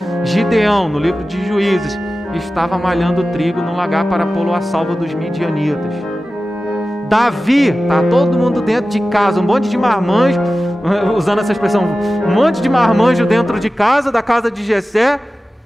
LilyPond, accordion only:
<<
  \new Staff \with { instrumentName = "Accordion" } { \time 2/4 \key aes \major \tempo 4 = 97 r8 <aes des' f'>8 r8 <aes des' f'>8 | r8 <aes des' f'>8 r8 <aes des' f'>8 | r8 <g bes ees'>8 r8 <g bes ees'>8 | r8 <g bes ees'>8 r8 <g bes ees'>8 |
r8 <aes c' ees'>8 r8 <aes c' ees'>8 | r8 <aes c' ees'>8 r8 <aes c' ees'>8 | r8 <aes c' ees'>8 r8 <aes c' ees'>8 | r8 <aes c' ees'>8 r8 <aes c' ees'>8 |
r8 <aes des' f'>8 r8 <aes des' f'>8 | r8 <aes des' f'>8 r8 <aes des' f'>8 | r8 <g bes ees'>8 r8 <g bes ees'>8 | }
  \new Staff \with { instrumentName = "Accordion" } { \clef bass \time 2/4 \key aes \major des4 aes,4 | des4 aes,4 | ees4 bes,4 | ees4 bes,4 |
aes,4 aes,4 | aes,4 aes,4 | aes,4 aes,4 | aes,4 aes,4 |
des4 aes,4 | des4 aes,4 | ees4 bes,4 | }
>>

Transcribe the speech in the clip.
Gideão, no livro de Juízes, estava malhando trigo num lagar para pô-lo a salvo dos midianitas. Davi, tá todo mundo dentro de casa, um monte de marmanjo, usando essa expressão, um monte de marmanjo dentro de casa, da casa de Jessé,